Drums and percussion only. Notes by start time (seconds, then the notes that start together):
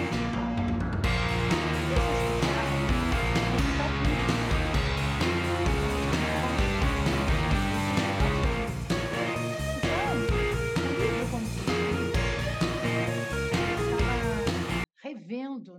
0.11 snare
0.33 high tom
0.57 mid tom
0.68 mid tom
0.80 floor tom
0.93 floor tom
1.04 kick, crash
1.28 open hi-hat
1.50 snare, open hi-hat
1.73 open hi-hat
1.96 kick, open hi-hat
2.20 open hi-hat
2.42 snare, open hi-hat
2.65 open hi-hat
2.89 kick, open hi-hat
3.12 kick, open hi-hat
3.35 snare, open hi-hat
3.58 kick, crash
4.05 kick, open hi-hat
4.18 snare
4.28 snare, open hi-hat
4.51 kick, open hi-hat
4.64 snare
4.74 kick, crash
4.97 open hi-hat
5.20 snare, open hi-hat
5.44 open hi-hat
5.66 kick, open hi-hat
5.90 open hi-hat
6.01 snare
6.12 snare, open hi-hat
6.35 open hi-hat
6.48 snare
6.58 kick, open hi-hat
6.82 kick, open hi-hat
7.06 snare, open hi-hat
7.28 kick, open hi-hat
7.51 kick, open hi-hat
7.74 open hi-hat
7.87 snare
7.97 snare, open hi-hat
8.20 kick, open hi-hat
8.33 snare
8.43 kick, open hi-hat
8.67 open hi-hat
8.89 snare, open hi-hat
9.13 open hi-hat
9.36 open hi-hat
9.59 open hi-hat
9.83 snare, open hi-hat
10.06 open hi-hat
10.27 kick, open hi-hat
10.51 open hi-hat
10.76 snare, open hi-hat
10.99 open hi-hat
11.21 open hi-hat
11.45 open hi-hat
11.56 snare
11.67 snare, open hi-hat
11.92 open hi-hat
12.14 kick, crash
12.39 open hi-hat
12.61 snare, open hi-hat
12.85 open hi-hat
13.07 open hi-hat
13.30 open hi-hat
13.53 snare, open hi-hat
13.77 open hi-hat
13.99 kick, open hi-hat
14.23 open hi-hat
14.47 snare, open hi-hat
14.69 open hi-hat